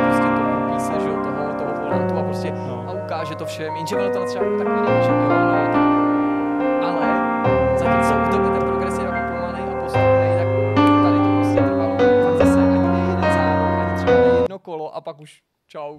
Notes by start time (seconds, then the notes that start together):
Already playing: C2 G2 A#3 C4 D4 D#4 F4 D5
0.21 C6
0.44 D#5
0.68 F5
0.90 G3 D#5
1.16 C6
1.40 D5
1.65 F4
1.91 G#2 F#3
2.17 D#3
2.44 D#4
2.68 A#4
2.93 D#5
3.19 C6
3.43 D#5
3.68 A#5
3.92 B3 D#5 D#6 A#6
3.99 D#7
4.17 C6
4.41 G#3 D#5
4.65 A#3 A#4
4.86 A#1 A#2 C4
5.09 D4 A#4
5.30 F4 G4
5.53 D#4 A4
5.74 D4 G4
5.97 A#4
6.18 G4
6.39 A#4
6.60 C4 F5
6.82 A#4
7.02 A#3 G4
7.24 A#4
7.44 D#1 D#2 C4
7.66 C5
7.85 A#3 G4
8.08 A4
8.28 G3 G4
8.50 C5
8.73 G4
8.93 C5
9.12 F5 G6 C7
9.33 C5
9.54 G4
9.74 C5
9.94 G#1 G#2 C4
10.17 C5
10.37 G4
10.58 G#4
10.76 D4 G4
10.97 C5
11.18 G4
11.37 C5
11.57 G2 C#4
11.79 G4
11.99 D3 B3
12.20 E3
12.40 F#1 F#2 C#4
12.62 A#4
12.83 F4
13.04 F#4
13.22 D#4 F4
13.45 A#4
13.66 F4
13.87 A#4
14.07 F2 B3
14.29 C5